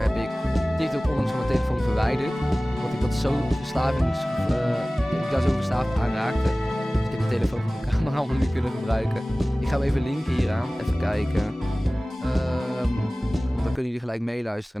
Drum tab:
HH |xoxoxoxo|xoxoxoxo|xoxoxoxo|xoxoxoxo|
SD |--o---o-|--o---o-|--o---o-|--o---o-|
BD |o-o-o-o-|o-o-o-o-|o-o-o-o-|o-o-o-o-|

HH |xoxoxoxo|xoxoxoxo|xoxoxoxo|
SD |--o---o-|--o---o-|--o---o-|
BD |o-o-o-o-|o-o-o-o-|o-o-o-o-|